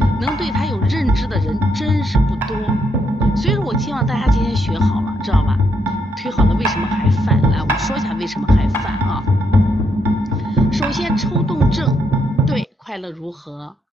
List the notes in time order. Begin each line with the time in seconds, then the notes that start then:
0.00 taiko, taiko low-mid, taiko high, high woodblock
0.28 taiko rim, high woodblock
0.41 taiko high, high woodblock
0.54 taiko low-mid, taiko high, high woodblock
0.69 taiko low-mid
0.81 taiko low-mid, taiko high, high woodblock
0.95 taiko high, high woodblock
1.08 taiko, taiko low-mid, taiko high, high woodblock
1.35 taiko low-mid, high woodblock
1.48 taiko high, high woodblock
1.61 taiko low-mid, taiko high, high woodblock
1.88 taiko low-mid, high woodblock
2.01 taiko high, high woodblock
2.14 taiko, taiko mid, taiko high, high woodblock
2.41 taiko rim, high woodblock
2.54 taiko high, high woodblock
2.68 taiko mid, taiko high, high woodblock
2.81 taiko mid
2.94 taiko mid, taiko high, high woodblock
3.08 taiko high, high woodblock
3.21 taiko, taiko mid, taiko high, high woodblock
3.48 taiko mid, high woodblock
3.62 high woodblock
3.73 taiko mid, taiko high, high woodblock
4.01 taiko mid, high woodblock
4.14 taiko high, high woodblock
4.27 taiko, taiko low-mid, taiko high, high woodblock
4.41 taiko low-mid
4.54 taiko low-mid, high woodblock
4.67 taiko low-mid, taiko high, high woodblock
4.80 taiko low-mid, taiko high, high woodblock
5.07 taiko high, high woodblock
5.20 taiko high, high woodblock
5.33 taiko, taiko low-mid, taiko high, high woodblock
5.47 taiko low-mid
5.60 taiko low-mid, high woodblock
5.73 taiko high, high woodblock
5.86 taiko high, high woodblock
6.13 high woodblock
6.26 taiko high, high woodblock
6.39 taiko, taiko low-mid, taiko mid, taiko high, high woodblock
6.65 taiko rim, high woodblock
6.78 taiko high
6.91 taiko high, high woodblock
7.04 taiko low-mid, taiko mid
7.17 taiko high, high woodblock
7.31 taiko low-mid, taiko mid, taiko high, high woodblock
7.43 taiko, taiko low-mid, taiko mid, taiko high, high woodblock
7.70 taiko rim, high woodblock
7.84 taiko high, high woodblock
7.96 taiko high, high woodblock
8.22 high woodblock
8.35 taiko high, high woodblock
8.48 taiko, taiko low-mid, taiko high, high woodblock
8.74 taiko rim, high woodblock
8.88 taiko high, high woodblock
9.01 taiko low-mid, taiko high, high woodblock
9.14 taiko low-mid
9.27 taiko low-mid, taiko high, high woodblock
9.40 taiko high, high woodblock
9.53 taiko, taiko low-mid, taiko high, high woodblock
9.79 taiko low-mid
9.92 taiko high
10.05 taiko low-mid, taiko high, high woodblock
10.31 taiko low-mid, high woodblock
10.45 taiko high, high woodblock
10.57 taiko, taiko mid, taiko high, high woodblock
10.83 taiko rim, high woodblock
10.97 taiko high, high woodblock
11.09 taiko mid, taiko high, high woodblock
11.23 taiko mid
11.35 taiko mid, taiko high, high woodblock
11.48 taiko high, high woodblock
11.61 taiko, taiko mid, taiko high, high woodblock
11.87 taiko mid, high woodblock
12.00 taiko high, high woodblock
12.12 taiko mid, taiko high, high woodblock
12.39 taiko mid, high woodblock
12.51 taiko high, high woodblock